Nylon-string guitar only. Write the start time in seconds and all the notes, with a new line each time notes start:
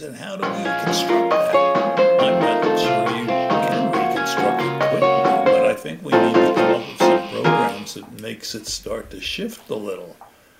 1.10 A#4
1.31 D#5
1.54 C#5
1.99 C5
2.43 A#4
2.66 A4
4.60 A#4
4.81 D#5
5.02 C#5
5.46 C5
6.13 F4 A4 C5
6.35 F4 A4 C5
6.57 F4 A4 C5
7.01 F4 A4 C5
7.46 A#4